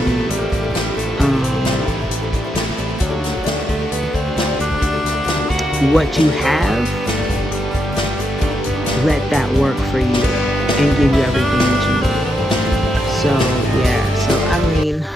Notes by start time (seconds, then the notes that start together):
Already playing: A3
0.06 A1 A2 E3 G3 A3 C4 E4 A4, kick, closed hi-hat
0.17 G3 C4 E4 A4
0.29 A1 G3, closed hi-hat
0.40 G3 C4 E4 A4
0.50 A1 G3 C4 E4 A4, kick, closed hi-hat
0.63 G3 C4 E4 A4
0.74 A1 A2 E3 G3 A3 C4 E4 A4, snare, closed hi-hat
0.95 A1 G3 A3 C4 E4 A4
0.99 closed hi-hat
1.20 A1 A2 E3 G3 A3 C4 E4 A4, kick, closed hi-hat
1.33 G3 C4 E4 A4
1.41 A1 C4, closed hi-hat
1.54 G3 C4 E4 A4
1.64 A1 A2 E3 G3, snare, closed hi-hat
1.68 C4 E4 A4
1.84 A1 A2 E3 G3 A3 C4 E4, kick, closed hi-hat
1.90 E4 A4
1.99 G3 C4 E4 A4
2.09 A1, closed hi-hat
2.22 G3 C4 E4 A4
2.33 G3 C4 E4 A4, kick, closed hi-hat
2.44 G3 C4 E4 A4
2.54 A1 A2 E3 G3 A3 C4 E4 A4, snare, closed hi-hat
2.77 A1 G3 C4 E4 A4, closed hi-hat
2.88 G3 C4 E4 A4
2.98 D2 D3 F#3 A3 D4 F#4 A4, kick, closed hi-hat
3.10 D4 F#4 A4
3.24 snare, closed hi-hat
3.32 D4 F#4 A4
3.44 D2 D3 A3 D4 F#4 A4, snare, closed hi-hat
3.68 D2 D3 A3 D4 F#4 A4, kick, closed hi-hat
3.79 D4 F#4 A4
3.92 D2 B3, closed hi-hat
4.03 D4 F#4 A4
4.13 D2 A3 C4 D4 F#4 A4, kick, closed hi-hat
4.26 D4 F#4 A4
4.37 D2 D3 A3 D4 F#4 A4, snare, closed hi-hat
4.59 D2 A3 D4 F#4 A4, closed hi-hat
4.81 D2 D3 A3 D4 F#4 A4, kick, closed hi-hat
4.93 D4 F#4 A4
5.04 D2, snare, closed hi-hat
5.13 D4 F#4 A4
5.24 D2 D3 A3 D4 F#4 A4, closed hi-hat
5.29 snare
5.47 D2 A3 D4 F#4 A4, kick, closed hi-hat
5.52 D3
5.58 D4 F#4 A4
5.72 D2, closed hi-hat
5.83 D4 F#4 A4
5.92 A3 D4 F#4 A4, kick
5.96 closed hi-hat
6.04 D4 F#4 A4
6.15 D2 D3 A3 D4 F#4 A4, snare, closed hi-hat
6.37 D2 A3 D4 F#4 A4
6.41 C4, closed hi-hat
6.48 D4 F#4 A4
6.58 G2 D3 G3 D4 G4 B4
6.62 G1 B3, kick, closed hi-hat
6.70 D4 G4 B4
6.85 closed hi-hat
6.94 D4 G4 B4
7.04 G1 G3 A3 D4 G4 B4, snare, closed hi-hat
7.26 D3 G3 B3 D4 G4 B4, kick
7.30 G1 G2, closed hi-hat
7.38 D4 G4 B4
7.50 G1 G3, closed hi-hat
7.60 D4 G4 B4
7.71 G1 G3 D4 G4 B4, kick, closed hi-hat
7.82 D4 G4 B4
7.92 G3 D4 G4 B4, closed hi-hat
7.97 G1 G2 D3 G3 B3 G4, snare
8.17 G1 G3 A3 D4 G4 B4, closed hi-hat
8.28 D4 G4 B4
8.39 G2 D3 G3 A3 D4 G4 B4, kick, closed hi-hat
8.43 G1 B3
8.51 D4 G4 B4
8.64 G1 B3, closed hi-hat
8.74 D4 G4 B4
8.85 G3 D4 G4 B4, snare, closed hi-hat
8.89 G1
9.09 G1 G2 D3 G3 B3 D4 G4 B4, kick, closed hi-hat
9.20 D4 G4 B4
9.33 G1, closed hi-hat
9.43 D4 G4 B4
9.54 G3 D4 G4 B4, kick, closed hi-hat
9.66 D4 G4 B4
9.77 G1 G2 D3 G3 B3 D4 G4 B4, kick
10.01 G1 G3 D4 G4 B4, kick
10.13 snare
10.23 G1 G2 D3 G3 B3 D4 E4 G4 B4, kick, crash
10.36 D4 E4 B4
10.47 G1
10.59 D4 E4 B4
10.68 G1 G3 D4 E4, snare, open hi-hat
10.72 B4
10.91 G1 G3 D4 E4 B4, kick
11.03 D4 E4 B4, kick
11.12 G1 G2 D3 G3 B3 D4 E4 G4, kick, open hi-hat
11.26 D4 E4 B4
11.34 G1 G3 D4 E4
11.39 B4
11.49 D4 E4 B4
11.59 G1 G3 D4 E4 B4, snare, open hi-hat
11.84 G3 D4 E4 B4
12.02 A1 A2 E3 G3 C4, kick, open hi-hat
12.06 E4 A4
12.14 G3 C4 E4 A4
12.25 A1 C4
12.38 G3 C4 E4 A4
12.49 A1 A2 E3 G3 C4 E4 A4, snare, open hi-hat
12.72 G3 C4 E4 A4, kick
12.83 C4 E4 A4, kick
12.87 G3
12.93 A1 A2 E3 C4 E4 A4 G5, kick, open hi-hat
13.05 G3 C4 E4 A4
13.16 A1 G3 C4 E4 A4 A5
13.28 G3 C4 E4 A4
13.39 A1 A2 E3 G3 C4 E4 A4 E5, snare, open hi-hat
13.62 A1 G3 C4 E4 A4 D#5
13.73 G3 C4 E4 A4
13.84 G1 G3 A3 D4 G4 A4 D5, kick, open hi-hat, tambourine
13.95 D4 G4 A4
14.07 G1 E5
14.18 D4 G4 A4, snare
14.29 G1 G3 D4 G4 A4, snare, open hi-hat, tambourine
14.33 C5
14.52 G1 G3 D4 G4 A4, kick, tambourine
14.57 A4
14.64 D4 G4 A4, kick
14.75 G1 G3 A3 D4 G4 C5, kick, open hi-hat, tambourine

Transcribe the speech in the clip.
need. Um, what you have, let that work for you and give you everything that you need. So, yeah, so I mean,